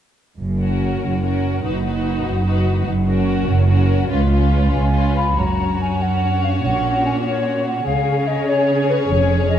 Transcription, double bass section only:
0.39 0.95 F#1 soft
1.02 1.57 F#1 soft
1.64 2.19 F#1 soft
2.26 2.80 F#1 soft
2.87 3.41 F#1 soft
3.49 4.03 F#1 soft
4.10 4.66 C#2 soft
4.73 5.31 C#2 soft
5.38 5.77 F#1 soft
6.64 7.03 A#1 soft
7.87 8.25 C#2 soft
9.10 9.48 F1 soft

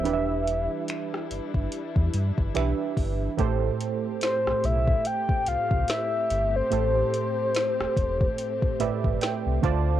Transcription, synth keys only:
0.03 2.50 E3 medium
0.03 2.51 D4 medium
0.03 2.51 G4 medium
0.03 2.51 B4 medium
0.03 0.13 D5 medium
0.13 2.55 E5 medium
2.54 3.38 E3 medium
2.54 3.38 D4 medium
2.54 3.37 G4 medium
2.54 3.39 B4 medium
2.54 3.39 E5 medium
3.37 6.67 A2 medium
3.37 6.67 A3 medium
3.37 6.68 G4 medium
3.37 6.68 A4 medium
3.37 6.69 C5 medium
6.70 8.75 A2 medium
6.70 8.76 A3 medium
6.70 8.76 G4 medium
6.70 8.77 A4 medium
6.70 8.77 C5 medium
8.80 9.63 A2 medium
8.80 9.62 A3 medium
8.80 9.63 G4 medium
8.80 9.64 B4 medium
8.80 9.64 D5 medium
8.80 9.19 E5 medium
9.22 9.61 G5 medium
9.62 10.00 D3 medium
9.62 10.00 A3 medium
9.62 10.00 F4 medium
9.62 10.00 C5 medium
9.62 10.00 D5 medium
9.62 10.00 A5 medium

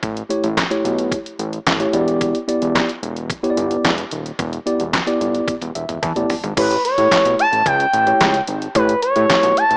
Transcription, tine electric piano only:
0.29 0.47 A3 medium
0.29 0.47 E4 medium
0.29 0.47 G4 medium
0.29 0.47 C#5 medium
0.70 1.17 A3 medium
0.70 1.17 E4 medium
0.70 1.17 G4 medium
0.70 1.17 C#5 medium
1.79 1.93 A3 medium
1.79 1.92 E4 medium
1.79 1.92 G4 medium
1.79 1.94 C#5 medium
1.93 2.37 B3 medium
1.93 2.37 E4 medium
1.93 2.37 G4 medium
1.93 2.37 D5 medium
2.48 2.88 B3 medium
2.48 2.88 E4 medium
2.48 2.89 G4 medium
2.48 2.89 D5 medium
3.43 3.90 B3 medium
3.43 3.90 E4 medium
3.43 3.90 G4 medium
3.43 3.50 C#5 medium
3.50 3.93 D5 loud
4.66 4.83 B3 medium
4.66 4.83 E4 medium
4.66 4.84 G4 medium
4.66 4.84 D5 medium
5.07 5.53 B3 medium
5.07 5.53 E4 medium
5.07 5.54 G4 medium
5.07 5.54 D5 medium
5.75 6.01 E5 medium
6.03 6.53 A5 medium
6.16 6.33 B3 medium
6.16 6.34 E4 medium
6.16 6.34 G4 medium
6.16 6.34 D5 medium
6.57 6.74 A3 medium
6.57 6.74 E4 medium
6.57 6.75 G4 medium
6.57 6.75 C#5 medium
6.98 7.44 A3 medium
6.98 7.44 E4 medium
6.98 7.44 G4 medium
6.98 7.45 C#5 medium
8.07 8.36 A3 medium
8.07 8.36 E4 medium
8.07 8.36 G4 medium
8.07 8.36 C#5 medium
8.75 8.92 A3 medium
8.75 8.93 E4 medium
8.75 8.93 G4 medium
8.75 8.93 C#5 medium
9.16 9.62 A3 medium
9.16 9.62 E4 medium
9.16 9.63 G4 medium
9.16 9.63 C#5 medium

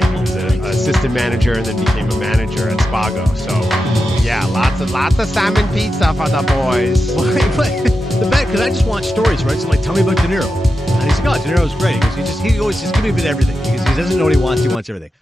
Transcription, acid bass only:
0.03 0.14 F#1 medium
0.16 0.27 F#2 medium
0.26 0.30 F#1 loud
0.39 0.47 C#3 medium
0.49 0.56 F#2 medium
0.62 0.70 C#3 loud
0.72 0.79 A2 medium
0.85 0.91 F#3 loud
0.95 1.06 F#1 medium
1.08 1.20 F#3 loud
1.18 1.23 F#1 loud
1.31 1.40 F#2 medium
1.41 1.49 E2 medium
1.54 1.63 C#3 loud
1.64 1.69 F#2 medium
1.78 1.83 F#3 loud
1.88 1.98 F#1 medium
2.01 2.12 F#2 medium
2.11 2.15 F#1 loud
2.24 2.32 C#3 medium
2.34 2.41 F#2 medium
2.47 2.55 C#3 loud
2.57 2.64 A2 medium
2.70 2.75 F#3 loud
2.80 2.91 F#1 medium
2.93 3.04 F#3 loud
3.03 3.07 F#1 loud
3.16 3.24 F#2 medium
3.26 3.33 E2 medium
3.39 3.47 C#3 loud
3.49 3.56 A2 medium
3.62 3.68 F#2 medium
3.72 3.83 F#2 medium
3.85 3.91 A3 medium
3.95 4.00 A2 loud
4.08 4.14 F#2 loud
4.18 4.26 F#2 medium
4.31 4.40 C#3 loud
4.41 4.49 A2 medium
4.55 4.60 F#3 loud
4.64 4.75 F#1 medium
4.78 4.89 F#3 loud
4.88 4.92 F#1 loud
5.01 5.09 F#2 medium
5.11 5.18 E2 medium
5.24 5.32 C#3 loud
5.34 5.38 F#2 medium
5.47 5.52 F#3 loud
5.57 5.68 F#1 medium
5.70 5.81 F#2 medium
5.80 5.84 F#1 loud
5.93 6.01 C#3 medium
6.03 6.10 F#2 medium
6.16 6.24 C#3 loud
6.26 6.33 A2 medium
6.39 6.45 F#3 loud
6.49 6.60 F#1 medium
6.62 6.74 F#3 loud
6.72 6.76 F#1 loud
6.85 6.93 F#2 medium
6.95 7.02 E2 medium
7.08 7.17 C#3 loud
7.18 7.23 F#2 medium
7.31 7.37 F#3 loud
7.41 7.52 F#1 medium
7.54 7.66 F#2 medium
7.64 7.69 F#1 loud
7.78 7.86 C#3 medium
7.88 7.95 F#2 medium
8.01 8.09 C#3 loud
8.11 8.18 A2 medium
8.24 8.29 F#3 loud
8.34 8.45 F#1 medium
8.47 8.58 F#3 loud
8.57 8.61 F#1 loud
8.70 8.78 F#2 medium
8.80 8.87 E2 medium
8.93 9.01 C#3 loud
9.03 9.07 F#2 medium
9.16 9.22 F#3 loud
9.26 9.37 F#1 medium
9.39 9.51 F#2 medium
9.49 9.53 F#1 loud
9.62 9.70 C#3 medium
9.72 9.79 F#2 medium
9.85 9.93 C#3 loud
9.95 10.02 A2 medium
10.08 10.14 F#3 loud
10.18 10.29 F#1 medium
10.31 10.43 F#3 loud
10.41 10.46 F#1 loud
10.54 10.63 F#2 medium
10.64 10.72 E2 medium
10.78 10.86 C#3 loud
10.88 10.98 G2 loud
11.01 11.12 A2 medium
11.11 11.25 F#2 loud
11.24 11.29 B2 medium
11.34 11.41 C#3 medium
11.47 11.50 C#3 loud
11.57 11.64 F#2 medium
11.70 11.78 C#3 loud
11.80 11.87 A2 medium
11.93 11.98 F#3 loud
12.03 12.14 F#1 medium
12.16 12.27 F#3 loud
12.26 12.30 F#1 loud
12.39 12.47 F#2 medium
12.49 12.56 E2 medium
12.62 12.70 C#3 loud
12.72 12.76 F#2 medium
12.85 12.91 F#3 loud
12.95 13.06 F#1 medium
13.08 13.20 F#2 medium
13.18 13.23 F#1 loud
13.31 13.40 C#3 medium
13.41 13.49 F#2 medium
13.54 13.63 C#3 loud
13.64 13.72 A2 medium
13.78 13.83 F#3 loud
13.87 13.98 F#1 medium
14.01 14.12 F#3 loud
14.11 14.15 F#1 loud
14.24 14.32 F#2 medium
14.34 14.41 E2 medium
14.47 14.55 C#3 loud
14.57 14.61 F#2 medium
14.70 14.75 F#3 loud

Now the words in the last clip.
He Oh, was nice. a, a assistant manager and then became a manager at Spago. So, yeah, lots of lots of salmon pizza for the boys. Well, Yeah. the bet because I just want stories, right? So I'm like, tell me about De Niro. And he's like, oh, De Niro's great. He goes, he just, he always says, give me a bit of everything. He goes, he doesn't know what he wants. He wants everything.